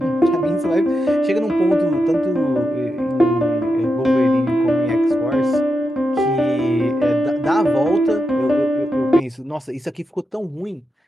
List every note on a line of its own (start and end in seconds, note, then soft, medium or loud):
0.01 0.17 C4 medium
0.22 0.38 F4 medium
0.43 0.59 D4 medium
0.64 0.80 E4 medium
0.86 1.02 C4 medium
1.07 1.39 D4 medium
1.50 1.66 E4 medium
1.71 1.87 D4 medium
1.93 2.08 E4 medium
2.14 2.30 D4 medium
2.35 2.51 C4 medium
2.56 2.87 D4 medium
2.98 3.14 C4 medium
3.20 3.36 F4 medium
3.41 3.57 D4 medium
3.62 3.78 E4 medium
3.84 3.99 C4 medium
4.05 4.36 C4 loud
4.47 4.63 E4 medium
4.68 4.84 D4 medium
4.89 5.05 E4 medium
5.11 5.26 D4 medium
5.32 5.48 C4 medium
5.53 5.85 D4 medium
5.96 6.12 C4 medium
6.17 6.33 G4 medium
6.38 6.54 D4 medium
6.59 6.75 E4 medium
6.80 6.96 C4 medium
7.02 7.33 D4 loud
7.44 7.60 E4 medium
7.65 7.81 D4 medium
7.86 8.02 E4 medium
8.08 8.23 D4 medium
8.29 8.45 C4 medium
8.49 8.81 D4 medium
8.92 9.08 C4 medium
9.13 9.20 F4 medium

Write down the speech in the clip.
para mim, você vai. Chega num ponto, tanto em Wolverine como em X-Force, que é, dá, a volta, eu, eu, eu penso, nossa, isso aqui ficou tão ruim